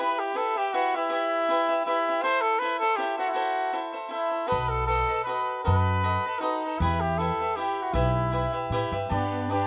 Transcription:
0.00 0.33 E4 medium
0.00 0.34 G4 medium
0.00 0.21 B4 medium
0.00 0.34 B4 medium
0.00 0.35 E5 medium
0.19 0.38 G4 medium
0.34 0.56 E4 soft
0.34 0.55 G4 soft
0.34 0.59 A4 medium
0.34 0.55 B4 medium
0.34 0.54 E5 soft
0.55 0.73 G4 soft
0.55 0.75 G4 medium
0.55 0.73 B4 soft
0.55 0.73 E5 soft
0.73 0.95 E4 medium
0.73 0.97 F#4 medium
0.73 0.94 G4 medium
0.73 0.95 B4 medium
0.73 0.93 E5 medium
0.94 1.85 E4 loud
0.94 1.09 G4 soft
0.94 1.09 B4 soft
0.94 1.09 E5 soft
1.09 1.48 E4 medium
1.09 1.48 G4 medium
1.09 1.49 B4 medium
1.09 1.50 E5 medium
1.49 1.70 E4 medium
1.49 1.68 G4 medium
1.49 1.68 B4 medium
1.49 1.67 E5 medium
1.68 1.85 G4 soft
1.68 1.86 B4 soft
1.68 1.86 E5 medium
1.85 2.24 E4 medium
1.85 2.07 E4 medium
1.85 2.07 G4 medium
1.85 2.07 B4 medium
1.85 2.07 E5 medium
2.08 2.23 G4 soft
2.08 2.23 B4 soft
2.08 2.24 E5 soft
2.22 2.61 E4 medium
2.22 2.62 A4 medium
2.22 2.42 C5 medium
2.22 2.62 C5 medium
2.22 2.62 E5 medium
2.41 2.61 A4 medium
2.59 2.82 E4 medium
2.59 2.82 A4 medium
2.59 2.78 B4 medium
2.63 2.81 C5 medium
2.63 2.80 E5 medium
2.79 2.98 A4 medium
2.79 2.97 C5 soft
2.79 2.98 E5 soft
2.83 2.97 A4 soft
2.96 3.19 E4 medium
2.96 3.18 G4 medium
2.96 3.18 A4 medium
2.96 3.17 C5 medium
2.96 3.16 E5 medium
3.17 3.29 F#4 medium
3.17 3.34 A4 soft
3.17 3.35 C5 soft
3.17 3.34 E5 soft
3.28 3.32 E4 medium
3.28 3.86 F#4 medium
3.34 3.72 E4 medium
3.34 3.72 A4 medium
3.34 3.72 C5 medium
3.34 3.73 E5 medium
3.73 3.95 E4 soft
3.73 3.92 A4 medium
3.73 3.92 C5 medium
3.73 3.91 E5 medium
3.92 4.09 A4 soft
3.92 4.09 C5 soft
3.92 4.10 E5 soft
4.09 4.32 E4 soft
4.09 4.50 E4 medium
4.09 4.30 A4 soft
4.09 4.30 C5 medium
4.09 4.28 E5 medium
4.29 4.47 A4 soft
4.29 4.47 C5 soft
4.29 4.47 E5 soft
4.47 4.86 F#4 medium
4.47 4.88 A4 medium
4.47 4.88 B4 medium
4.47 4.71 B4 medium
4.47 4.88 D#5 medium
4.52 5.02 B1 medium
4.69 4.86 A4 medium
4.87 5.10 F#4 soft
4.87 5.23 A4 medium
4.87 5.10 A4 soft
4.87 5.09 B4 soft
4.87 5.07 D#5 medium
5.08 5.26 A4 soft
5.08 5.28 B4 soft
5.08 5.27 D#5 soft
5.24 5.63 F#4 medium
5.24 5.64 A4 soft
5.24 5.61 B4 medium
5.29 5.65 B4 medium
5.29 5.64 D#5 medium
5.64 6.16 F#2 medium
5.64 6.02 F#4 medium
5.64 6.03 A4 medium
5.64 6.41 B4 medium
5.64 6.04 B4 medium
5.64 6.03 D#5 medium
6.03 6.25 F#4 medium
6.03 6.25 A4 medium
6.03 6.25 B4 medium
6.03 6.24 D#5 medium
6.25 6.41 A4 soft
6.25 6.41 B4 soft
6.25 6.41 D#5 soft
6.39 6.81 D#4 medium
6.39 6.62 F#4 soft
6.39 6.63 A4 medium
6.39 6.63 B4 medium
6.39 6.63 D#5 medium
6.66 6.81 A4 soft
6.66 6.81 B4 soft
6.66 6.81 D#5 soft
6.79 7.29 E2 medium
6.79 7.18 E4 medium
6.79 7.20 G4 medium
6.79 7.02 B4 medium
6.79 7.20 B4 medium
6.79 7.19 E5 medium
7.01 7.19 G4 medium
7.18 7.39 E4 soft
7.18 7.40 G4 soft
7.18 7.57 A4 medium
7.18 7.40 B4 medium
7.18 7.39 E5 medium
7.40 7.55 G4 soft
7.40 7.56 B4 soft
7.40 7.56 E5 soft
7.56 7.93 E4 medium
7.56 7.83 G4 medium
7.56 7.94 G4 medium
7.56 7.94 B4 medium
7.56 7.94 E5 medium
7.82 7.95 F#4 medium
7.93 8.44 B1 medium
7.93 8.92 E4 medium
7.93 8.30 E4 medium
7.93 8.32 G4 medium
7.93 8.33 B4 medium
7.93 8.31 E5 medium
8.32 8.53 E4 soft
8.32 8.53 G4 soft
8.32 8.52 B4 medium
8.32 8.51 E5 medium
8.53 8.71 G4 soft
8.53 8.71 B4 soft
8.53 8.71 E5 soft
8.70 8.90 A2 medium
8.70 8.93 E4 medium
8.70 8.92 G4 medium
8.70 8.92 B4 medium
8.74 8.91 E5 medium
8.92 9.08 G2 medium
8.92 9.09 G4 soft
8.92 9.10 B4 soft
8.92 9.10 E5 medium
9.09 9.61 G2 medium
9.09 9.46 B3 medium
9.09 9.48 D4 medium
9.09 9.54 D4 medium
9.09 9.50 G4 medium
9.09 9.50 B4 medium
9.09 9.50 D5 medium
9.50 9.66 D4 soft
9.50 9.66 D4 medium
9.50 9.66 G4 medium
9.50 9.66 B4 medium
9.50 9.66 D5 medium

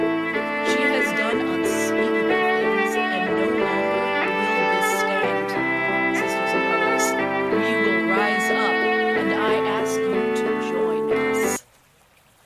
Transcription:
0.00 1.28 A1 medium
0.00 0.34 A2 medium
0.00 0.34 E3 medium
0.00 0.03 A3 medium
0.00 0.33 A3 medium
0.00 0.34 A3 medium
0.00 0.33 C4 medium
0.00 0.34 E4 medium
0.00 0.35 E4 loud
0.00 0.35 A4 medium
0.33 0.66 A3 medium
0.33 0.65 C4 medium
0.33 1.31 D4 medium
0.33 0.65 E4 medium
0.33 0.65 A4 medium
0.66 1.32 A2 medium
0.66 1.32 E3 medium
0.66 1.32 A3 medium
0.66 0.99 A3 medium
0.66 1.31 C4 medium
0.66 1.30 E4 medium
0.66 1.30 A4 medium
1.00 1.31 A3 soft
1.30 1.66 G1 medium
1.30 1.62 A3 soft
1.30 1.64 A3 medium
1.30 1.63 C4 soft
1.30 2.30 E4 loud
1.30 1.63 E4 medium
1.30 1.63 A4 medium
1.63 3.24 A1 medium
1.63 2.29 A2 medium
1.63 2.62 D3 medium
1.63 2.27 A3 medium
1.63 1.97 A3 medium
1.63 2.29 D4 medium
1.63 2.29 F#4 medium
1.63 2.30 A4 medium
1.98 2.29 A3 medium
2.29 2.61 A3 medium
2.29 2.62 A3 medium
2.29 2.61 D4 medium
2.29 2.62 F#4 medium
2.29 2.60 A4 medium
2.61 3.28 A2 soft
2.61 5.55 D3 medium
2.61 3.27 A3 medium
2.61 2.96 A3 medium
2.61 3.27 D4 medium
2.61 2.93 G4 loud
2.61 3.25 A4 medium
2.93 3.27 A3 medium
2.93 3.28 F#4 medium
3.26 3.58 F#1 medium
3.26 3.59 A3 soft
3.26 3.60 A3 medium
3.26 3.59 D4 soft
3.26 3.59 E4 medium
3.26 3.60 F#4 soft
3.26 3.60 A4 medium
3.58 5.19 G1 medium
3.58 4.24 G3 medium
3.58 3.93 G3 medium
3.58 3.70 D4 medium
3.58 4.23 D4 medium
3.58 4.25 G4 medium
3.58 4.24 B4 medium
3.68 4.25 D4 medium
3.68 3.73 E4 medium
3.94 4.25 G3 medium
4.24 4.56 G3 medium
4.24 4.59 G3 soft
4.24 4.56 D4 medium
4.24 4.56 G4 medium
4.24 5.24 A4 loud
4.24 4.55 B4 medium
4.56 5.55 G3 medium
4.56 4.91 G3 medium
4.56 5.23 D4 medium
4.56 5.23 G4 medium
4.56 5.21 B4 medium
4.92 5.22 G3 medium
5.22 5.54 B1 medium
5.22 5.55 G3 medium
5.22 5.55 D4 soft
5.22 5.56 G4 medium
5.22 5.56 G4 soft
5.22 5.56 B4 soft
5.55 7.15 C2 medium
5.55 6.21 C3 medium
5.55 6.20 C3 medium
5.55 6.54 E3 medium
5.55 6.18 G3 medium
5.55 6.20 C4 medium
5.55 6.21 E4 medium
5.55 6.20 E4 medium
5.55 6.21 C5 medium
5.88 6.52 G3 soft
6.19 6.85 C3 soft
6.19 6.53 G3 medium
6.19 6.53 C4 medium
6.19 6.52 E4 medium
6.19 7.20 A4 loud
6.19 6.52 C5 medium
6.53 7.19 C3 soft
6.53 7.50 E3 medium
6.53 7.18 G3 medium
6.53 7.18 G3 soft
6.53 7.18 C4 medium
6.53 7.18 E4 medium
6.53 7.17 C5 medium
6.86 7.50 C3 medium
7.18 7.50 G1 medium
7.18 7.51 G3 soft
7.18 7.51 G3 medium
7.18 7.50 C4 soft
7.18 7.50 E4 soft
7.18 7.51 G4 medium
7.18 7.51 C5 soft
7.50 9.11 A1 medium
7.50 8.16 A2 medium
7.50 8.17 E3 medium
7.50 8.16 A3 medium
7.50 7.85 A3 medium
7.50 8.16 C4 medium
7.50 8.16 E4 medium
7.50 8.19 E4 loud
7.50 8.18 A4 medium
7.86 8.15 A3 medium
8.16 8.49 A3 medium
8.16 8.48 A3 medium
8.16 8.48 C4 medium
8.16 8.48 E4 medium
8.16 9.17 F#4 medium
8.16 8.48 A4 medium
8.49 9.15 A2 medium
8.49 9.15 E3 medium
8.49 8.81 A3 medium
8.49 9.15 A3 medium
8.49 9.13 C4 medium
8.49 9.13 E4 medium
8.49 9.13 A4 medium
8.82 9.15 A3 soft
9.14 9.46 G1 medium
9.14 9.46 A3 soft
9.14 9.47 A3 medium
9.14 9.47 C4 soft
9.14 9.47 E4 soft
9.14 9.49 E4 medium
9.14 9.47 A4 medium
9.47 11.07 A1 medium
9.47 10.12 A2 medium
9.47 10.46 D3 medium
9.47 10.10 A3 medium
9.47 9.78 A3 medium
9.47 10.16 C4 medium
9.47 10.12 D4 medium
9.47 10.12 F#4 medium
9.47 10.12 A4 medium
9.79 10.12 A3 medium
10.11 10.45 A3 medium
10.11 10.79 B3 medium
10.11 10.45 D4 medium
10.11 10.44 F#4 medium
10.11 10.44 A4 medium
10.45 11.11 A2 medium
10.45 11.56 D3 medium
10.45 11.10 A3 medium
10.45 10.77 A3 medium
10.45 11.10 D4 medium
10.45 11.09 F#4 medium
10.45 11.09 A4 medium
10.79 11.10 A3 medium
11.10 11.42 F#1 medium
11.10 11.43 A3 medium
11.10 11.42 A3 soft
11.10 11.45 C4 medium
11.10 11.41 D4 soft
11.10 11.43 F#4 soft
11.10 11.43 A4 soft
11.42 11.56 G1 medium
11.42 11.56 G3 medium
11.42 11.56 B3 loud
11.42 11.56 D4 medium
11.42 11.56 G4 medium
11.42 11.56 B4 medium

